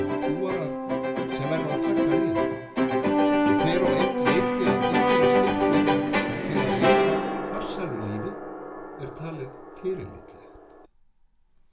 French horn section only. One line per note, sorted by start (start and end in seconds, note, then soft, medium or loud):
0.00 0.35 D4 medium
0.35 1.15 C4 medium
1.16 1.69 C4 medium
1.70 2.51 E4 medium
2.77 3.03 C4 medium
3.03 3.57 D4 loud
3.59 4.11 C4 loud
4.13 4.91 B3 loud
4.94 5.46 B3 loud
5.45 6.26 D4 loud
6.83 7.05 C4 loud